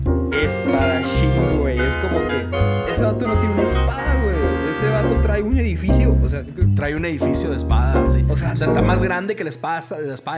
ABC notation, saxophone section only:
X:1
M:4/4
L:1/8
Q:"Swing" 1/4=165
K:Ebdor
V:1 name="Saxophone section"
z [=G,DFB] [B,F=Gc] [B,FGd] [DGBf] [B,FGc]2 [B,FGd] | z [A,EF_c]2 [_CFAe] [EAcf] [CFAd]2 [CFAe] | z [G,CEA]2 [B,EGc] [CGBe] [E,B,CG]2 [F,B,D=G]- | [F,B,D=G]6 z2 |
z8 | z8 | z8 |]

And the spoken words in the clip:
espadachín, güey. Es como que ese vato no tiene una espada, güey. Ese vato trae un edificio. O sea, Trae un edificio de espada, así. O sea, está no más grande que la espada, la espada